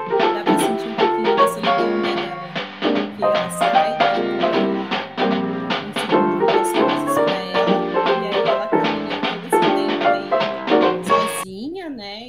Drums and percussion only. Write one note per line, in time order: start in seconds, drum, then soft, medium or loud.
0.06 kick soft
0.19 kick soft
0.19 snare medium
0.19 hi-hat pedal medium
0.46 snare soft
0.59 brush sweep soft
0.59 kick soft
0.59 snare soft
0.98 kick soft
0.98 snare medium
0.98 hi-hat pedal medium
1.24 snare soft
1.37 brush sweep medium
1.37 kick soft
1.37 snare soft
1.63 snare medium
1.63 ride medium
1.77 hi-hat pedal medium
2.03 snare soft
2.16 brush sweep soft
2.16 kick soft
2.16 snare soft
2.55 kick soft
2.55 snare medium
2.55 hi-hat pedal soft
2.82 snare soft
2.94 brush sweep soft
2.94 kick soft
2.94 snare soft
3.34 kick soft
3.34 snare medium
3.34 hi-hat pedal medium
3.61 snare soft
3.73 brush sweep soft
3.73 kick soft
3.73 snare soft
4.00 snare medium
4.00 ride medium
4.13 hi-hat pedal soft
4.39 kick medium
4.39 snare soft
4.52 brush sweep soft
4.52 kick soft
4.52 snare soft
4.91 kick soft
4.91 snare medium
4.91 hi-hat pedal medium
5.17 snare soft
5.30 brush sweep soft
5.30 kick soft
5.30 snare soft
5.70 kick soft
5.70 snare medium
5.70 hi-hat pedal medium
5.96 snare soft
6.09 brush sweep soft
6.09 kick soft
6.09 snare soft
6.48 kick soft
6.48 snare medium
6.48 hi-hat pedal medium
6.74 snare soft
6.87 brush sweep soft
6.87 kick soft
6.87 snare soft
7.27 kick soft
7.27 snare medium
7.27 hi-hat pedal medium
7.54 snare soft
7.66 brush sweep soft
7.66 kick soft
7.66 snare soft
8.05 kick soft
8.05 snare medium
8.05 hi-hat pedal soft
8.32 snare soft
8.44 brush sweep soft
8.44 kick soft
8.44 snare soft
8.84 kick soft
8.84 snare medium
8.84 hi-hat pedal medium
9.10 snare soft
9.23 brush sweep medium
9.23 kick soft
9.23 snare soft
9.62 kick soft
9.62 snare medium
9.62 hi-hat pedal medium
9.88 snare soft
10.01 brush sweep soft
10.01 kick soft
10.01 snare soft
10.40 kick soft
10.40 snare medium
10.40 hi-hat pedal medium
10.67 snare soft
10.80 brush sweep medium
10.80 kick soft
10.80 snare soft
11.06 kick medium
11.06 crash medium
11.20 hi-hat pedal medium